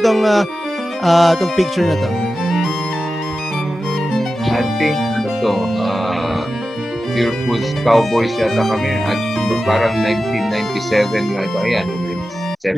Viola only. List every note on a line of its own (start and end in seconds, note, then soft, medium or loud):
0.05 0.34 G4 medium
0.34 0.40 F4 medium
0.49 0.65 D#4 medium
0.64 0.79 D4 medium
0.78 0.94 B3 medium
0.92 1.81 C4 medium
1.80 2.24 G3 medium
2.22 2.36 A#3 medium
2.36 2.50 C4 medium
2.51 2.67 D4 medium
2.66 3.52 D#4 medium
3.50 3.81 F#3 medium
3.79 4.08 G3 medium
4.09 4.17 A3 medium
4.38 4.51 A#3 medium
4.52 4.68 C4 medium
4.67 4.81 D4 medium
4.81 4.96 C4 medium
4.97 5.11 A#3 medium
5.12 5.26 A3 medium
5.26 5.58 C4 medium
5.56 5.87 A3 medium
5.86 6.03 A#3 medium
6.01 6.18 C4 medium
6.16 6.46 D4 medium
6.47 6.63 A#3 medium
6.61 6.76 C4 medium
6.77 6.92 D4 medium
6.91 7.08 F4 medium
7.06 7.90 G4 medium
7.91 7.99 D#4 medium
8.20 8.50 F4 medium
8.48 8.79 G4 medium
8.77 9.06 D#4 medium
9.06 9.14 D4 medium
9.36 9.41 D#4 medium
9.50 9.55 F4 medium
9.65 9.73 G4 medium
9.93 10.10 E4 medium
10.09 10.23 F4 medium
10.24 10.38 G4 medium
10.39 10.53 A#4 medium
10.54 10.71 A4 medium
10.69 10.83 G4 medium
10.84 10.89 F4 medium
10.98 11.12 D#4 medium
11.13 11.30 F4 medium
11.28 11.44 G4 medium
11.42 11.57 A4 medium
11.58 11.64 A#4 medium
11.73 11.79 A4 medium
11.87 11.93 G4 medium
12.02 12.17 F4 medium
12.18 12.32 D#4 medium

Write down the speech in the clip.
tong, uh, uh, tong picture na to? I think ano to, uh, Pure Foods Cowboys yata kami at parang 1997 nga ito. Ayan, 97.